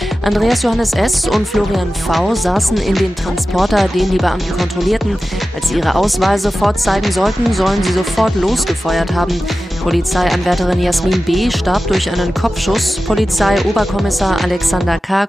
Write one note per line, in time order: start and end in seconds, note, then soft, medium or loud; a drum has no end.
0.01 0.07 E1 medium
0.01 0.04 G3 medium
0.01 0.12 G4 medium
0.01 closed hi-hat medium
0.11 0.14 E3 loud
0.11 kick loud
0.11 closed hi-hat medium
0.21 0.28 E1 medium
0.21 0.33 A4 medium
0.32 0.38 E1 medium
0.32 0.43 E3 medium
0.32 closed hi-hat medium
0.42 0.48 E1 medium
0.42 0.47 F#4 medium
0.42 0.53 F#4 medium
0.42 closed hi-hat soft
0.52 0.55 E3 loud
0.52 kick loud
0.52 clap loud
0.52 closed hi-hat medium
0.62 0.65 G3 medium
0.62 0.79 A4 medium
0.62 clap soft
0.72 0.79 E1 medium
0.72 0.75 E3 loud
0.72 closed hi-hat medium
0.83 0.89 E1 medium
0.83 closed hi-hat soft
0.93 1.05 E3 medium
0.93 1.10 F#4 medium
0.93 kick loud
0.93 closed hi-hat medium
1.03 1.09 E1 medium
1.03 1.08 F#4 medium
1.03 closed hi-hat soft
1.13 1.20 E1 loud
1.13 1.18 E3 medium
1.13 closed hi-hat medium
1.23 1.30 E1 medium
1.23 1.28 E4 medium
1.23 1.35 G4 medium
1.23 closed hi-hat soft
1.34 1.41 E3 medium
1.34 kick loud
1.34 clap loud
1.34 closed hi-hat medium
1.44 1.61 B4 loud
1.44 closed hi-hat soft
1.54 1.60 E1 medium
1.54 1.61 E3 medium
1.54 closed hi-hat medium
1.54 zap medium
1.64 1.71 E1 medium
1.64 1.71 E3 medium
1.64 closed hi-hat medium
1.74 1.77 E3 loud
1.74 1.91 G4 loud
1.74 kick loud
1.74 closed hi-hat medium
1.85 1.91 E1 medium
1.95 2.01 E1 medium
1.95 2.07 E3 medium
1.95 open hi-hat loud
2.05 2.11 E1 medium
2.05 2.10 F#4 medium
2.05 2.16 G4 medium
2.15 2.18 E3 loud
2.15 kick loud
2.15 clap loud
2.15 closed hi-hat medium
2.25 2.33 F#3 medium
2.25 2.42 A4 medium
2.36 2.42 E1 loud
2.36 2.39 E3 loud
2.36 open hi-hat medium
2.46 2.52 E1 medium
2.46 closed hi-hat soft
2.56 2.68 E3 medium
2.56 2.73 G4 medium
2.56 kick loud
2.56 closed hi-hat medium
2.66 2.73 E1 medium
2.66 2.71 F#4 medium
2.66 closed hi-hat soft
2.76 2.83 E1 loud
2.76 2.79 E3 loud
2.76 open hi-hat loud
2.87 2.93 E1 medium
2.87 2.94 F#3 medium
2.87 3.09 E4 loud
2.87 closed hi-hat soft
2.97 3.00 E3 loud
2.97 kick loud
2.97 clap loud
2.97 closed hi-hat medium
3.07 closed hi-hat soft
3.17 3.24 E1 medium
3.17 3.29 E3 medium
3.17 open hi-hat medium
3.27 3.34 E1 medium
3.27 3.39 F#4 medium
3.27 3.32 F#4 medium
3.27 closed hi-hat soft
3.38 3.41 E3 loud
3.38 kick loud
3.38 closed hi-hat medium
3.48 3.54 E1 medium
3.48 3.55 F#3 medium
3.48 3.59 G4 medium
3.58 3.64 E1 medium
3.58 3.61 E3 loud
3.58 open hi-hat loud
3.68 3.75 E1 medium
3.68 3.79 E4 medium
3.68 closed hi-hat medium
3.79 3.90 E3 medium
3.79 kick loud
3.79 clap loud
3.79 closed hi-hat medium
3.89 3.94 F#4 medium
3.89 4.05 G4 medium
3.89 clap soft
3.99 4.05 E1 medium
3.99 4.02 E3 loud
3.99 open hi-hat medium
4.09 4.15 E1 medium
4.09 4.16 F#3 medium
4.19 4.22 E3 loud
4.19 4.36 E4 medium
4.19 kick loud
4.19 closed hi-hat medium
4.30 4.36 E1 medium
4.30 closed hi-hat soft
4.40 4.46 E1 loud
4.40 4.51 E3 medium
4.40 open hi-hat loud
4.50 4.56 E1 medium
4.50 4.55 F#4 medium
4.50 4.61 F#4 medium
4.50 closed hi-hat medium
4.60 4.63 E3 loud
4.60 kick loud
4.60 clap loud
4.60 closed hi-hat medium
4.70 4.78 F#3 medium
4.70 4.87 F#4 medium
4.70 closed hi-hat soft
4.81 4.87 E1 medium
4.81 4.83 E3 loud
4.81 open hi-hat medium
4.91 4.97 E1 medium
4.91 closed hi-hat medium
5.01 5.13 E3 medium
5.01 5.18 B4 loud
5.01 kick loud
5.01 closed hi-hat medium
5.11 5.17 E1 medium
5.11 5.16 F#4 medium
5.21 5.28 E1 medium
5.21 5.24 E3 loud
5.21 open hi-hat loud
5.32 5.38 E1 medium
5.32 5.39 F#3 medium
5.32 5.43 B4 medium
5.32 closed hi-hat medium
5.42 5.45 E3 loud
5.42 kick loud
5.42 clap loud
5.42 closed hi-hat medium
5.52 5.69 B4 loud
5.62 5.69 E1 loud
5.62 5.74 E3 medium
5.62 open hi-hat medium
5.72 5.79 E1 medium
5.72 5.77 F#4 medium
5.72 closed hi-hat medium
5.83 5.86 E3 loud
5.83 5.99 B4 medium
5.83 kick loud
5.83 closed hi-hat medium
5.93 5.99 E1 medium
5.93 6.00 F#3 medium
5.93 closed hi-hat soft
6.03 6.09 E1 loud
6.03 6.06 E3 loud
6.03 open hi-hat loud
6.13 6.20 E1 medium
6.13 6.36 G4 loud
6.13 closed hi-hat medium
6.23 6.35 E3 medium
6.23 kick loud
6.23 clap loud
6.23 closed hi-hat medium
6.34 6.38 F#4 medium
6.34 closed hi-hat soft
6.44 6.50 E1 medium
6.44 6.47 E3 loud
6.44 open hi-hat medium
6.54 6.60 E1 medium
6.54 6.61 F#3 medium
6.54 6.65 A4 medium
6.54 closed hi-hat medium
6.64 6.67 E3 loud
6.64 kick loud
6.64 closed hi-hat medium
6.64 noise sweep medium
6.74 6.81 E1 medium
6.74 6.86 B4 medium
6.74 closed hi-hat soft
6.85 6.91 E1 medium
6.85 6.96 E3 medium
6.85 open hi-hat loud
6.95 7.01 E1 medium
6.95 7.00 F#4 medium
6.95 7.06 G4 medium
6.95 closed hi-hat medium
7.05 7.08 E3 loud
7.05 kick loud
7.05 clap loud
7.05 closed hi-hat medium
7.15 7.22 F#3 medium
7.15 7.32 B4 loud
7.15 clap soft
7.15 closed hi-hat soft
7.25 7.32 E1 loud
7.25 7.28 E3 loud
7.25 open hi-hat medium
7.36 7.42 E1 medium
7.36 closed hi-hat medium
7.46 7.58 E3 medium
7.46 7.63 G4 medium
7.46 kick loud
7.46 closed hi-hat medium
7.56 7.62 E1 medium
7.56 7.61 F#4 medium
7.56 closed hi-hat soft
7.66 7.73 D1 loud
7.66 7.71 D3 medium
7.66 open hi-hat loud
7.76 7.83 E1 medium
7.76 7.88 F#3 medium
7.76 7.88 F#4 medium
7.76 closed hi-hat medium
7.87 7.94 E3 medium
7.87 kick loud
7.87 snare medium
7.87 clap loud
7.87 closed hi-hat medium
7.97 8.14 E4 loud
7.97 snare medium
7.97 closed hi-hat soft
8.07 8.13 E1 loud
8.07 8.14 E3 medium
8.07 snare medium
8.07 open hi-hat medium
8.17 8.24 E2 medium
8.17 8.25 E3 loud
8.17 snare medium
8.17 closed hi-hat medium
8.27 8.30 E3 loud
8.27 14.99 E3 medium
8.27 8.44 G4 loud
8.27 kick loud
8.27 closed hi-hat medium
8.27 crash medium
8.38 8.44 E1 medium
8.38 8.45 F#3 medium
8.48 8.54 E1 medium
8.48 8.60 E3 medium
8.48 open hi-hat loud
8.58 8.64 E1 medium
8.58 8.63 F#4 medium
8.58 8.69 G4 medium
8.58 closed hi-hat medium
8.68 8.71 E3 loud
8.68 kick loud
8.68 clap loud
8.68 closed hi-hat medium
8.79 8.95 A4 loud
8.89 8.95 E1 loud
8.89 8.92 E3 loud
8.89 open hi-hat medium
8.99 9.05 E1 medium
8.99 9.06 F#3 medium
8.99 closed hi-hat medium
9.09 9.21 E3 medium
9.09 9.26 G4 medium
9.09 kick loud
9.09 closed hi-hat medium
9.19 9.26 E1 medium
9.19 9.24 F#4 medium
9.19 closed hi-hat soft
9.30 9.36 E1 loud
9.30 9.32 E3 loud
9.30 open hi-hat loud
9.40 9.46 E1 medium
9.40 9.62 E4 medium
9.40 closed hi-hat medium
9.50 9.53 E3 loud
9.50 kick loud
9.50 clap loud
9.50 closed hi-hat medium
9.60 9.67 F#3 medium
9.60 closed hi-hat soft
9.70 9.77 E1 loud
9.70 9.82 E3 medium
9.70 open hi-hat medium
9.81 9.87 E1 medium
9.81 9.92 F#4 medium
9.81 9.85 F#4 medium
9.81 closed hi-hat medium
9.91 9.94 E3 loud
9.91 kick loud
9.91 closed hi-hat medium
10.01 10.07 E1 medium
10.01 10.12 G4 medium
10.11 10.18 E1 loud
10.11 10.14 E3 loud
10.11 open hi-hat loud
10.21 10.28 E1 medium
10.21 10.29 F#3 medium
10.21 10.33 E4 medium
10.21 closed hi-hat medium
10.32 10.43 E3 medium
10.32 kick loud
10.32 clap loud
10.32 closed hi-hat medium
10.42 10.47 F#4 medium
10.42 10.59 G4 medium
10.42 clap soft
10.52 10.58 E1 loud
10.52 10.55 E3 loud
10.52 open hi-hat medium
10.62 10.69 E1 medium
10.62 closed hi-hat soft
10.72 10.75 E3 loud
10.72 10.89 E4 medium
10.72 kick loud
10.72 closed hi-hat medium
10.83 10.89 E1 medium
10.83 10.90 F#3 medium
10.83 closed hi-hat soft
10.93 10.99 E1 loud
10.93 11.05 E3 medium
10.93 open hi-hat loud
11.03 11.09 E1 medium
11.03 11.14 F#4 medium
11.03 11.08 F#4 medium
11.03 closed hi-hat medium
11.13 11.16 E3 loud
11.13 kick loud
11.13 clap loud
11.13 closed hi-hat medium
11.23 11.40 F#4 loud
11.23 closed hi-hat soft
11.34 11.40 E1 medium
11.34 11.37 E3 loud
11.34 open hi-hat medium
11.44 11.50 E1 medium
11.44 11.51 F#3 medium
11.44 closed hi-hat medium
11.54 11.66 E3 medium
11.54 11.71 A4 loud
11.54 kick loud
11.54 closed hi-hat medium
11.64 11.71 E1 medium
11.64 11.69 F#4 medium
11.74 11.81 E1 medium
11.74 11.77 E3 loud
11.74 open hi-hat loud
11.85 11.91 E1 medium
11.85 11.96 A4 medium
11.85 closed hi-hat medium
11.95 11.98 E3 loud
11.95 kick loud
11.95 clap loud
11.95 closed hi-hat medium
12.05 12.12 F#3 medium
12.05 12.22 B4 medium
12.15 12.22 E1 loud
12.15 12.27 E3 medium
12.15 open hi-hat loud
12.25 12.32 E1 medium
12.25 12.30 F#4 medium
12.25 closed hi-hat soft
12.36 12.39 E3 loud
12.36 12.52 A4 medium
12.36 kick loud
12.36 closed hi-hat medium
12.46 12.52 E1 medium
12.46 closed hi-hat soft
12.56 12.62 E1 loud
12.56 12.59 E3 loud
12.56 open hi-hat loud
12.66 12.73 E1 medium
12.66 12.74 F#3 medium
12.66 12.89 F#4 loud
12.66 closed hi-hat soft
12.76 12.88 E3 medium
12.76 kick loud
12.76 clap loud
12.76 closed hi-hat medium
12.87 12.91 F#4 medium
12.87 closed hi-hat soft
12.97 13.03 E1 medium
12.97 13.00 E3 loud
12.97 open hi-hat medium
13.07 13.13 E1 medium
13.07 13.18 G4 medium
13.07 closed hi-hat medium
13.17 13.20 E3 loud
13.17 kick loud
13.17 closed hi-hat medium
13.27 13.34 E1 medium
13.27 13.35 F#3 medium
13.27 13.39 A4 medium
13.38 13.44 E1 medium
13.38 13.49 E3 medium
13.38 open hi-hat loud
13.48 13.54 E1 medium
13.48 13.59 F#4 medium
13.48 13.53 F#4 medium
13.48 closed hi-hat medium
13.58 13.61 E3 loud
13.58 kick loud
13.58 clap loud
13.58 closed hi-hat medium
13.68 13.85 A4 loud
13.68 clap soft
13.79 13.85 E1 loud
13.79 13.81 E3 loud
13.79 open hi-hat loud
13.89 13.95 E1 medium
13.89 13.96 F#3 medium
13.89 closed hi-hat soft
13.99 14.11 E3 medium
13.99 14.16 F#4 loud
13.99 kick loud
13.99 closed hi-hat medium
14.09 14.15 E1 medium
14.09 14.14 F#4 medium
14.09 closed hi-hat soft
14.19 14.26 E1 loud
14.19 14.24 E3 medium
14.19 open hi-hat loud
14.30 14.36 E1 medium
14.30 14.34 E4 medium
14.30 14.41 G4 medium
14.30 closed hi-hat medium
14.40 14.47 E3 medium
14.40 kick loud
14.40 clap loud
14.40 closed hi-hat medium
14.50 14.67 B4 medium
14.50 closed hi-hat soft
14.60 14.66 E1 loud
14.60 14.67 E3 medium
14.60 open hi-hat medium
14.70 14.77 E1 medium
14.70 14.78 E3 medium
14.70 closed hi-hat medium
14.81 14.83 E3 loud
14.81 14.97 G4 loud
14.81 kick loud
14.81 closed hi-hat medium
14.91 14.97 E1 medium
14.91 14.98 F#3 medium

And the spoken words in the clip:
Andreas Johannes S. und Florian V. saßen in dem Transporter, den die Beamten kontrollierten. Als sie ihre Ausweise vorzeigen sollten, sollen sie sofort losgefeuert haben. Polizeianwärterin Jasmin B. starb durch einen Kopfschuss. Polizeioberkommissar Alexander K.